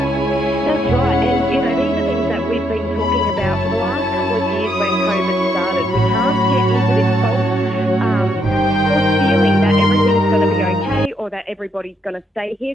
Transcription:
Already playing: cello section C#2, viola section G#3 C#4, violin section E4 C#5
0.01 violin section G#5
0.86 double bass section E1, cello section E2, violin section F#5
1.70 violin section E5
2.98 violin section B5
3.40 double bass section F#1, cello section F#2, viola section F#3 C#4, violin section E4 C#5 A5
4.68 violin section D#6
5.09 violin section C#6
5.93 double bass section A1, cello section A2, violin section F#4 B5
6.79 violin section A5
8.43 double bass section G1, cello section G2, viola section D#3 D#4, violin section G4 C5 G5
8.85 violin section A#4
9.26 viola section F4, violin section A#4
9.67 viola section D#4, violin section C6
10.07 viola section G3, violin section A#5
10.48 viola section F3
10.89 double bass section G#1, cello section G#2, viola section D#3 D#4, violin section G#4 C5 G#5

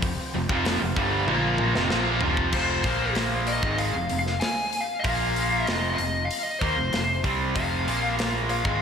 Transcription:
Already playing: fingered electric bass F1, distorted electric guitar F2 C3, tonewheel organ F3 C4 G4
0.02 kick, open hi-hat
0.34 fingered electric bass F1, distorted electric guitar F2 C3
0.49 fingered electric bass F1, distorted electric guitar F2 C3 F3, kick
0.65 snare, open hi-hat
0.81 fingered electric bass F1, distorted electric guitar F2 C3
0.96 fingered electric bass G1, distorted electric guitar G2 D3 G3, kick
1.27 fingered electric bass A#1, distorted electric guitar A#2 F3 A#3, high tom
1.58 mid tom
1.75 fingered electric bass F1, distorted electric guitar F2 C3, snare
1.90 fingered electric bass A#1, distorted electric guitar A#2 F3 A#3, snare
2.21 fingered electric bass F1, distorted electric guitar F2 C3 F3, floor tom
2.37 kick
2.52 fingered electric bass F1, distorted electric guitar F2 C3 F3, lead electric guitar C5, kick, crash
2.84 fingered electric bass A#1, distorted electric guitar A#2 F3 A#3, kick, open hi-hat
3.15 snare, open hi-hat
3.47 lead electric guitar D#5, open hi-hat
3.63 fingered electric bass G#1, distorted electric guitar G#2 D#3 G#3, kick
3.78 lead electric guitar F5, open hi-hat
3.95 fingered electric bass F1, distorted electric guitar F2 C3
4.09 fingered electric bass F1, distorted electric guitar F2 C3, open hi-hat
4.19 lead electric guitar F5
4.26 snare
4.40 lead electric guitar G#5, snare, open hi-hat
4.73 open hi-hat
4.81 lead electric guitar F5
5.00 lead electric guitar F5, open hi-hat
5.04 fingered electric bass A#1, distorted electric guitar A#2 F3 A#3, kick
5.36 open hi-hat
5.65 fingered electric bass F1, distorted electric guitar F2 C3 F3, lead electric guitar D#5, snare, open hi-hat
5.95 distorted electric guitar F2 C3, lead electric guitar D#5, open hi-hat
5.99 fingered electric bass F1
6.25 lead electric guitar F5
6.31 open hi-hat
6.43 lead electric guitar D#5
6.59 fingered electric bass D#2, distorted electric guitar D#3 A#3, lead electric guitar C5, kick, open hi-hat
6.77 fingered electric bass F1, distorted electric guitar F2 C3
6.92 fingered electric bass F1, distorted electric guitar F2 C3, snare, open hi-hat
7.24 fingered electric bass C2, distorted electric guitar C3 G3 C4, kick, open hi-hat
7.56 fingered electric bass F1, distorted electric guitar F2 C3 F3, lead electric guitar F5, kick, open hi-hat
7.86 fingered electric bass A#1, distorted electric guitar A#2 F3 A#3, open hi-hat
8.19 snare, open hi-hat
8.49 lead electric guitar F5, open hi-hat
8.65 fingered electric bass G#1, distorted electric guitar G#2 D#3 G#3, kick

